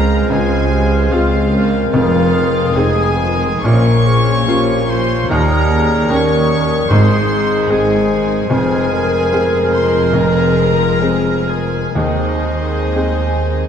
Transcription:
Already playing: C#2 C#3 G#3 C4 F4 G#4 A#4 C5 A#5 F6
0.28 C#2 C#3 F4 G#4 G#5
0.70 C#3 G#3 C4 F4 G4
1.09 C#2 C4 F4 G#4 F5
1.13 F4 G#4
1.49 C#3 G#3 C4 F4 A#4
1.91 F1 F2 F4 F5 D#6
2.32 D#3 G#3 C4 F4
2.73 F1 F2 C4 D#4 G#4 G#5
3.16 D#3 G#3 C5
3.22 C4 F4
3.63 A#1 A#2 F3 A#3 C#4 F4 A#4 C#5 C#6
4.05 F3 A#3 C#4 F4 G#4
4.45 A#1 A#2 A#3 C#4 F4 G4
4.87 F3 A#3 C#4 F4 C5 C6
5.28 D#2 D#3 G3 G4 A#4 A#5 D#6
5.69 D#3 A#3 C#4 G4 G#4
6.10 D#2 A#3 C#4 G4 A#4 C#5 C#6
6.51 D#3 A#3 C#4 G4
6.89 G#1 G#2 D#3 G#3 C4 G#4 C5 C6
7.30 D#3 G#3 C4 G#4
7.70 G#1 G#2 G#3 C4 G#4 G#5
8.10 D#3 G#3 C4 G#4
8.49 F1 F2 F3 G#3 C4 G#4 C5 G#5 F6
8.93 A#4
9.32 G#3 C4 G#4
9.73 C5 C6
10.13 F1 F2 A#4 A#5
11.01 G#3 C4 G#4
11.48 G#4 A#4 G#5
11.95 D#2 D#3 G#3 C4 D#4 G#4 C5 D#5 D#6
12.95 G#3 C4 G#4 G#5

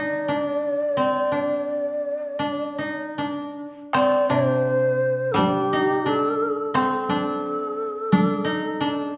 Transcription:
Already playing: D#3 C4 D#4 D5
0.28 D4
0.97 C4
1.32 D4
2.39 D4
2.78 D#4
3.18 D4
3.93 C4 D5, taiko rim
4.29 C3 D4 C5
5.32 G3 D4 A4
5.38 G4, taiko high
5.73 D#4
6.06 D4 A4
6.74 C4 A4, taiko rim
7.09 D4, taiko high
8.12 D4, taiko high
8.45 D#4
8.81 D4

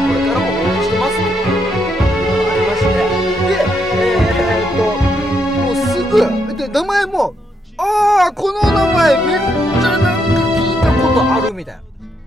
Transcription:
Already playing: C#4 B4 C#5 E5
0.08 F#2 G#4 A4
0.35 F#2 E4 A4
0.63 F#2 C#4 F#4
0.76 G#4
0.90 F#2 A4
1.17 F#2 E4
1.44 F#2 C#4 G#4 B4
1.72 F#2 F#4 A4
1.86 E4
2.00 F#2 C#4 A4 C#5 F#5, taiko
2.27 F#2 A4
2.54 F#2 F#4 B4
2.81 F#2 C#4 C#5, taiko
3.09 F#2 F#4 A4
3.37 F#2 F#4 B4
3.64 F#2 C#4 F#4
3.92 F#2 A4
4.18 F#2 C#4 F4 C#5 G#5, taiko
4.47 F#2 G#4 A4
4.73 F#2 C#4 F4 G#4
5.01 F#2 C#4, taiko
5.14 D4
5.28 F#2 C#4 G#4 C#5
5.55 F#2 F4
5.83 F#2 B3 C#4
6.12 F#2 G#4
6.26 A3
8.62 E1 E2 B2 G3 B3 E4 G4 E5 B5, taiko
8.91 E1 E2 B3
9.17 F#4 F#5
9.36 G4 G5
9.46 E1 E2 B3
9.55 D4 D5
9.72 E1 E2 B3 E4 G4 E5
10.01 E1 E2 B3, taiko low-mid
10.28 E1 E2 B3 E4, taiko low-mid
10.55 E1 E2 B3
10.82 E1 E2 A3 B3 C4 A4 C5, taiko
11.10 E1 E2 B3 C4
11.37 C4 C5

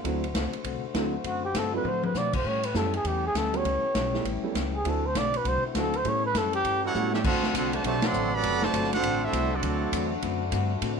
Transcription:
0.04 D2 D3 F#3 A3 C4 D4 E4 F#4 C5, kick, ride
0.24 ride
0.34 C#2 D3 A3 C4 F#4, kick, snare, hi-hat pedal, ride
0.53 ride
0.64 C2 D3 A3 C4 F#4, kick, ride
0.82 muted upright bass stroke
0.94 D2 D3 F#3 A3 C4 D4 E4 F#4, kick, snare, hi-hat pedal, ride
1.24 F#2 D3 A3 C4 F#4, kick, ride
1.45 G4
1.54 G2 D3 A3 C4 F#4, kick, snare, hi-hat pedal, ride
1.58 A4
1.73 F#3 A3 C4 D4 E4 B4
1.84 A2 D3 A3 C4 F#4, high tom
1.88 C5
2.03 B4, high tom
2.14 B2 D3 A3 C4 F#4 D5, snare, hi-hat pedal
2.33 C5, kick, crash
2.44 A2 E3 G3 C#4 E4 G4 C#5, kick
2.63 B4, ride
2.74 F#2 A2 G3 A3 B3 C#4 E4 A4, kick, snare, hi-hat pedal
2.94 G#4, ride
3.04 E2 A2 G3 C#4 E4 G4, kick, ride
3.27 G#4
3.34 D2 A2 G3 C#4 E4 A4, kick, snare, hi-hat pedal, ride
3.53 G3 A3 B3 C#4 F#4 C#5, ride
3.64 C#2 A2 G3 C#4 E4, kick, ride
3.95 B1 A2 G3 C#4 E4, kick, snare, hi-hat pedal, ride
4.14 G3 A3 B3 C#4 E4, snare
4.24 A1 A2 G3 C#4 E4, kick, ride
4.43 G3 A3 B3 C#4 E4
4.54 C#2 A2 G3 C#4 E4, kick, snare, hi-hat pedal, ride
4.76 G#4
4.84 D2 D3 F#3 A3 C4 D4 E4 F#4, kick, ride
4.89 A4
5.06 C5
5.15 B1 D3 A3 C4 F#4 D5, kick, snare, hi-hat pedal, ride
5.34 B4, ride
5.44 C2 D3 A3 C4 F#4, kick, ride
5.48 C5
5.62 muted upright bass stroke
5.66 E4
5.74 D2 D3 F#3 A3 C4 D4 E4 F#4, kick, snare, hi-hat pedal, ride
5.78 A4
5.93 C5, ride
6.04 A2 E3 G3 A3 B3 C#4 E4 A4, kick, ride
6.08 C#5
6.26 B4
6.33 F#2 A2 G3 C#4 E4, kick, snare, hi-hat pedal, ride
6.38 A4
6.53 G4, ride
6.63 G2 A2 G3 C#4 E4, kick, ride
6.84 G3 C#4 E4 F#4 A4 C#5 F#5
6.94 A2 G3 A3 B3 C#4 E4, hi-hat pedal
7.13 G3 C#4 E4 G4 A4 E5, snare
7.23 D2 D3 A3 C4 D4 F#4 A4 C5 F#5, kick, crash
7.43 snare
7.53 C2 D3 A3 C4 D4 F#4 A4 C5 F#5, kick, hi-hat pedal, ride
7.73 C3 F#3 A3 F#4 C5 D5 A5, ride
7.83 B1 C3 D3 F#3 A3 C4 F#4 C5 D5 A5, kick, ride
8.02 F#3 A3 C4 A4 D5 F#5 C6, snare, ride
8.13 A1 D3 A3 C4 F#4, hi-hat pedal
8.33 C3 F#3 B3 A4 D5 F#5 B5
8.43 F#1 D3 A3 C4 F#4, kick, ride
8.62 C3 F#3 A3 F#4 C5 D5 A5, snare
8.73 G1 D3 A3 C4 F#4, kick, hi-hat pedal, ride
8.84 snare
8.92 A3 C4 D4 F#4 A4 C5 F#5, snare, ride
9.03 A1 D3 A3 C4 F#4, kick, ride
9.23 A3 C4 D4 E4 A4 C5 E5
9.32 C2 D3 A3 C4 F#4, kick, hi-hat pedal, ride
9.53 F#3 A3 C4 D4 F#4 A4 D5
9.62 D2 D3 A3 C4 F#4, kick, ride
9.92 E2 D3 A3 C4 F#4, kick, hi-hat pedal, ride
10.22 F#2 D3 A3 C4 F#4, kick, ride
10.51 G2 D3 A3 C4 F#4, kick, hi-hat pedal, ride
10.81 A2 D3 A3 C4 F#4, kick, ride

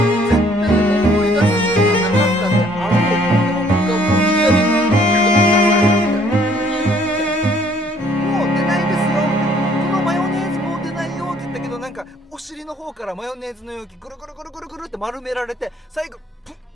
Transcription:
Already playing: A#3 G#4
0.31 D#2 G#3 A#3
0.68 D#2 A#3 F#4
1.04 D#2 A#3 G#4
1.40 G#2 F#3 G#3 A#4
1.76 G#2 G#3 G#4
1.94 A#4
2.12 G#2 G#3 C5
2.51 A#2 F3 G#3
2.90 A#2 G#3 C4
3.29 A#2 G#3 C#4
3.69 F#2 F#3 C#4 D#4
4.08 F#2 G#3 C#4
4.49 F#2 A#3 C#4
4.89 G#2 G#3 C#4 F4
5.33 G#2 C#4
5.81 G#2 C#4
6.06 C#4
6.29 G#2 C4 D#4
6.85 G#2 C4
7.43 G#2 C4
7.99 C#3 F3 G#3 C#4

